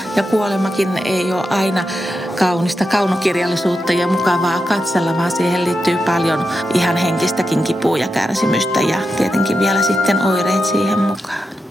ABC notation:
X:1
M:3/4
L:1/8
Q:1/4=65
K:F
V:1 name="Flute"
a g f3 z | g e c'2 b2 | a g f3 z | [K:Abmix] c' a f'2 e'2 |]
V:2 name="Oboe"
A G F3 z | G E c2 B2 | A G F3 z | [K:Abmix] c A f2 e2 |]
V:3 name="Clarinet"
B, B,2 B,2 B, | z C2 C2 C | C C2 C2 C | [K:Abmix] z E2 E2 E |]
V:4 name="French horn" clef=bass
F, F,2 F,2 F, | z E,2 E,2 E, | A, A,2 A,2 A, | [K:Abmix] z A,2 A,2 A, |]
V:5 name="Bassoon" clef=bass
D,,2 D,,2 D,,2 | C,2 C,2 C,2 | A,,2 A,,2 A,,2 | [K:Abmix] C,2 C,2 C,2 |]